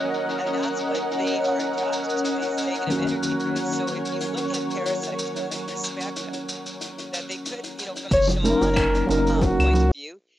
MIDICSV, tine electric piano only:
0, 0, Header, 1, 2, 480
1, 0, Start_track
1, 0, Key_signature, 6, "major"
1, 0, Tempo, 652174
1, 210, Time_signature, 4, 2, 24, 8
1, 7300, End_track
2, 0, Start_track
2, 0, Title_t, "Tine electric piano"
2, 0, Program_c, 0, 4
2, 0, Note_on_c, 0, 51, 61
2, 0, Note_on_c, 0, 54, 53
2, 0, Note_on_c, 0, 58, 57
2, 0, Note_on_c, 0, 61, 57
2, 0, Note_on_c, 0, 66, 67
2, 2092, Note_off_c, 0, 51, 0
2, 2098, Note_off_c, 0, 54, 0
2, 2103, Note_off_c, 0, 58, 0
2, 2107, Note_off_c, 0, 61, 0
2, 2112, Note_off_c, 0, 66, 0
2, 2112, Note_on_c, 0, 51, 63
2, 2121, Note_on_c, 0, 54, 58
2, 2131, Note_on_c, 0, 58, 59
2, 2139, Note_on_c, 0, 61, 61
2, 2150, Note_on_c, 0, 66, 70
2, 5934, Note_off_c, 0, 51, 0
2, 5938, Note_off_c, 0, 54, 0
2, 5943, Note_off_c, 0, 58, 0
2, 5947, Note_off_c, 0, 61, 0
2, 5953, Note_off_c, 0, 66, 0
2, 6199, Note_on_c, 0, 54, 65
2, 6204, Note_on_c, 0, 58, 58
2, 6208, Note_on_c, 0, 61, 58
2, 6213, Note_on_c, 0, 63, 61
2, 6218, Note_on_c, 0, 70, 70
2, 6657, Note_off_c, 0, 54, 0
2, 6660, Note_off_c, 0, 58, 0
2, 6662, Note_off_c, 0, 61, 0
2, 6664, Note_off_c, 0, 63, 0
2, 6667, Note_off_c, 0, 70, 0
2, 6668, Note_on_c, 0, 54, 72
2, 6678, Note_on_c, 0, 58, 70
2, 6689, Note_on_c, 0, 61, 67
2, 6698, Note_on_c, 0, 63, 67
2, 6710, Note_on_c, 0, 70, 87
2, 7255, Note_off_c, 0, 54, 0
2, 7260, Note_off_c, 0, 58, 0
2, 7265, Note_off_c, 0, 61, 0
2, 7270, Note_off_c, 0, 63, 0
2, 7276, Note_off_c, 0, 70, 0
2, 7277, Note_on_c, 0, 54, 77
2, 7300, Note_off_c, 0, 54, 0
2, 7300, End_track
0, 0, End_of_file